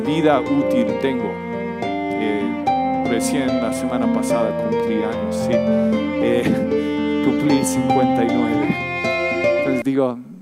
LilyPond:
<<
  \new Staff \with { instrumentName = "Cello" } { \time 3/4 \key f \major \tempo 4 = 74 d'4 bes4 d'4 | c'2 bes4 | a4 d'8 c'8 d'4 | \key d \dorian c'4 d'8 f'4. | }
  \new Staff \with { instrumentName = "Nylon-string guitar" } { \time 3/4 \key f \major << { bes'8 c''8 bes'4 f''4 | g''8 f''8 e''4 d''8 bes'8 | c''8 d''8 c''4 r4 | \key d \dorian a''8 g''8 f''4 e''8 d''8 | } \\ { \tuplet 3/2 { f,8 f8 g8 bes8 f8 g8 g'8 g8 bes8 } | \tuplet 3/2 { e,8 e8 bes8 c'8 e8 bes8 e8 bes8 c'8 } | \tuplet 3/2 { f,8 c8 a8 c'8 c8 a8 a'8 a8 c'8 } | \tuplet 3/2 { f,8 c8 c'8 d'8 c8 c'8 c''8 c'8 d'8 } | } >> }
>>